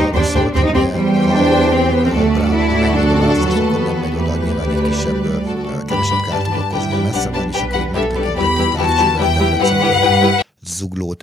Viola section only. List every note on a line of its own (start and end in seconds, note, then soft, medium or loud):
0.15 0.23 G4 medium
0.35 0.43 G4 medium
0.54 0.62 G4 medium
0.74 0.82 G4 medium
0.95 2.11 G4 medium
2.16 4.14 F#4 medium
4.19 5.43 G4 medium
5.48 5.68 F#4 soft
5.90 5.98 G3 soft
5.90 5.99 D4 soft
6.11 6.20 G3 soft
6.11 6.19 D4 soft
6.33 6.41 G3 soft
6.33 6.42 D4 soft
6.53 6.62 G3 soft
6.53 6.61 D4 soft
6.74 6.82 G3 soft
6.74 6.82 D4 soft
6.95 7.03 G3 soft
6.95 7.03 D4 soft
7.15 7.23 G3 soft
7.15 7.23 D4 soft
7.36 7.44 G3 soft
7.36 7.44 D4 soft
7.55 7.63 G3 soft
7.55 7.63 D4 soft
7.75 7.83 G3 soft
7.75 7.83 D4 soft
7.96 8.04 G3 soft
7.96 8.04 D4 soft
8.17 8.25 G3 soft
8.17 8.26 D4 soft
8.38 8.46 G3 medium
8.38 8.46 E4 medium
8.58 8.66 G3 soft
8.58 8.66 E4 soft
8.78 8.87 G3 soft
8.78 8.86 E4 medium
8.98 9.06 G3 soft
8.98 9.06 E4 soft
9.19 9.27 G3 medium
9.19 9.27 E4 soft
9.40 9.48 G3 medium
9.40 9.48 E4 medium
9.59 9.67 G3 medium
9.59 9.68 E4 medium
9.81 9.89 G3 medium
9.81 9.89 E4 medium
10.01 10.09 G3 medium
10.01 10.09 E4 medium
10.21 10.29 G3 medium
10.21 10.29 E4 medium